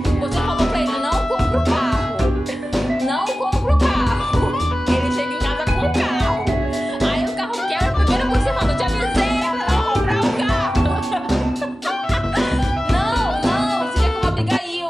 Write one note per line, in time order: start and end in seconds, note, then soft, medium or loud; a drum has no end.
0.04 0.18 E1 loud
0.04 2.14 B3 medium
0.04 2.15 D4 medium
0.04 0.59 D4 medium
0.04 0.59 F#4 medium
0.04 2.16 F#4 medium
0.04 0.59 G#4 medium
0.04 kick medium
0.04 closed hi-hat medium
0.08 2.16 G#4 medium
0.32 0.54 E1 medium
0.32 closed hi-hat medium
0.37 0.44 A4 medium
0.37 0.45 B4 medium
0.37 0.64 D5 medium
0.58 0.81 E1 medium
0.58 0.87 E5 medium
0.58 snare loud
0.58 closed hi-hat medium
0.86 0.94 A4 medium
0.86 0.96 C#5 medium
0.86 1.65 E5 medium
0.86 closed hi-hat medium
1.12 1.24 G#1 loud
1.12 closed hi-hat medium
1.39 1.51 E1 loud
1.39 kick medium
1.39 closed hi-hat medium
1.54 1.76 E2 medium
1.65 snare loud
1.65 closed hi-hat medium
1.70 2.20 E5 medium
1.92 2.08 D4 medium
1.92 2.08 F#4 medium
1.92 2.09 G#4 medium
1.92 kick medium
1.92 closed hi-hat medium
2.19 2.41 B1 loud
2.19 4.29 B3 medium
2.19 2.73 D4 medium
2.19 4.30 D4 soft
2.19 2.73 F#4 medium
2.19 4.30 F#4 soft
2.19 2.34 G4 loud
2.19 2.73 G#4 medium
2.19 4.31 G#4 medium
2.19 kick medium
2.19 closed hi-hat medium
2.35 2.61 B4 medium
2.46 closed hi-hat medium
2.63 2.88 D5 medium
2.73 2.94 G#1 loud
2.73 snare loud
2.73 closed hi-hat medium
2.90 3.00 E5 medium
3.00 3.15 G5 medium
3.00 closed hi-hat medium
3.17 3.26 B5 medium
3.26 3.67 G#5 medium
3.26 closed hi-hat medium
3.52 kick medium
3.52 closed hi-hat medium
3.69 3.90 D2 medium
3.80 4.03 D5 medium
3.80 snare loud
3.80 closed hi-hat medium
3.94 4.26 G#1 loud
4.01 4.17 B4 medium
4.06 4.22 D4 medium
4.06 4.22 F#4 medium
4.06 4.23 G#4 medium
4.06 kick medium
4.06 closed hi-hat medium
4.20 4.35 D5 medium
4.32 4.46 E1 loud
4.32 6.43 B3 medium
4.32 4.87 D4 medium
4.32 6.43 D4 medium
4.32 4.87 F#4 medium
4.32 6.44 F#4 medium
4.32 4.87 G#4 medium
4.32 kick loud
4.32 closed hi-hat medium
4.36 6.45 G#4 medium
4.36 4.52 B4 medium
4.53 4.74 D5 medium
4.60 4.82 E1 medium
4.60 closed hi-hat medium
4.72 4.88 B4 medium
4.87 5.09 E1 medium
4.87 5.92 B4 loud
4.87 snare loud
4.87 closed hi-hat medium
5.13 closed hi-hat medium
5.40 5.53 G#1 loud
5.40 closed hi-hat medium
5.67 5.79 E1 medium
5.67 5.82 G#5 medium
5.67 kick medium
5.67 closed hi-hat medium
5.82 6.04 E2 medium
5.82 5.94 F#5 medium
5.94 6.09 G#5 medium
5.94 snare loud
5.94 closed hi-hat medium
6.10 6.21 F#5 medium
6.20 6.35 D4 medium
6.20 6.35 F#4 medium
6.20 6.35 G#4 medium
6.20 6.36 E5 medium
6.20 kick medium
6.20 closed hi-hat medium
6.37 6.48 F#5 medium
6.46 6.69 B1 medium
6.46 8.57 B3 medium
6.46 7.00 D4 medium
6.46 8.57 D4 medium
6.46 7.01 F#4 medium
6.46 8.58 F#4 medium
6.46 7.01 G#4 medium
6.46 8.59 G#4 medium
6.46 6.62 E5 medium
6.46 kick loud
6.46 closed hi-hat medium
6.62 6.74 C#5 medium
6.73 6.88 E5 medium
6.73 closed hi-hat medium
6.89 7.00 C#5 medium
7.00 7.22 G#1 loud
7.00 7.42 E5 medium
7.00 snare loud
7.00 closed hi-hat medium
7.27 closed hi-hat medium
7.53 closed hi-hat medium
7.59 7.78 G5 medium
7.77 7.92 E5 medium
7.77 closed hi-hat medium
7.81 kick medium
7.94 8.06 D2 medium
7.94 8.10 D5 medium
8.07 8.32 F#1 medium
8.07 snare loud
8.07 closed hi-hat medium
8.12 8.27 B4 medium
8.29 8.49 G5 medium
8.34 8.59 G#1 medium
8.34 8.50 D4 medium
8.34 8.50 F#4 medium
8.34 8.50 G#4 medium
8.34 kick medium
8.34 closed hi-hat medium
8.47 8.63 E5 medium
8.60 8.74 A1 loud
8.60 10.71 B3 medium
8.60 9.15 C#4 medium
8.60 10.72 C#4 medium
8.60 10.72 E4 medium
8.60 9.15 G4 medium
8.60 10.73 G4 medium
8.60 9.15 B4 medium
8.60 8.84 E5 medium
8.60 kick loud
8.60 closed hi-hat medium
8.82 8.98 B4 medium
8.87 9.09 A1 loud
8.87 closed hi-hat medium
9.00 9.16 G5 medium
9.14 9.36 A1 loud
9.14 9.34 E5 medium
9.14 snare loud
9.14 closed hi-hat medium
9.36 9.52 E5 medium
9.41 closed hi-hat medium
9.53 9.69 B4 medium
9.68 9.80 C#2 loud
9.68 9.77 D4 medium
9.68 9.79 F#4 medium
9.68 9.96 A4 loud
9.68 closed hi-hat medium
9.95 10.08 A1 loud
9.95 10.22 G4 medium
9.95 kick medium
9.95 closed hi-hat medium
10.10 10.32 A2 medium
10.22 10.37 A4 medium
10.22 snare loud
10.22 closed hi-hat medium
10.37 10.49 B4 medium
10.49 10.64 C#4 medium
10.49 10.65 G4 medium
10.49 10.64 B4 medium
10.49 10.63 E5 medium
10.49 kick medium
10.49 closed hi-hat medium
10.64 10.75 G5 medium
10.74 10.98 E2 loud
10.74 12.85 B3 medium
10.74 11.28 C#4 medium
10.74 12.85 C#4 medium
10.74 12.86 E4 medium
10.74 11.28 G4 medium
10.74 11.29 C#5 loud
10.74 11.69 A5 medium
10.74 kick loud
10.74 closed hi-hat medium
10.78 12.87 G4 medium
11.03 closed hi-hat medium
11.29 11.51 C#2 loud
11.29 snare loud
11.29 closed hi-hat medium
11.56 closed hi-hat medium
11.82 12.06 G5 loud
11.82 closed hi-hat medium
12.05 12.20 E5 medium
12.09 kick medium
12.09 closed hi-hat medium
12.23 12.46 G1 medium
12.23 12.38 E5 medium
12.36 snare loud
12.36 closed hi-hat medium
12.41 12.56 B4 medium
12.52 12.83 C#2 medium
12.59 12.77 C#4 medium
12.59 12.78 G4 medium
12.59 12.74 G5 medium
12.59 closed hi-hat medium
12.63 12.78 B4 medium
12.63 kick medium
12.77 12.92 E5 medium
12.88 13.02 A1 loud
12.88 14.59 B3 medium
12.88 13.43 C#4 medium
12.88 14.59 C#4 medium
12.88 14.59 E4 medium
12.88 13.43 G4 medium
12.88 14.59 G4 medium
12.88 13.43 A4 medium
12.88 kick loud
12.88 closed hi-hat medium
12.94 13.09 E5 medium
13.12 13.27 B4 medium
13.16 13.38 A1 medium
13.16 closed hi-hat medium
13.30 13.48 G5 medium
13.43 13.65 A1 medium
13.43 13.62 E5 medium
13.43 snare loud
13.43 closed hi-hat medium
13.66 13.84 E5 medium
13.66 closed hi-hat medium
13.83 14.02 B4 medium
13.96 14.09 C#2 loud
13.96 closed hi-hat medium
14.00 14.25 A4 medium
14.23 14.35 A1 medium
14.23 kick medium
14.23 closed hi-hat medium
14.38 14.59 A2 medium
14.50 snare loud
14.50 closed hi-hat medium
14.54 14.59 B5 loud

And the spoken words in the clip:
É. Você falou pra ele, não compra o carro. Não compra o carro. Ele chega em casa com o carro. Aí o carro quebra, a primeira coisa que você fala, eu te avisei pra não comprar o carro. Não, não, seja como Abigail.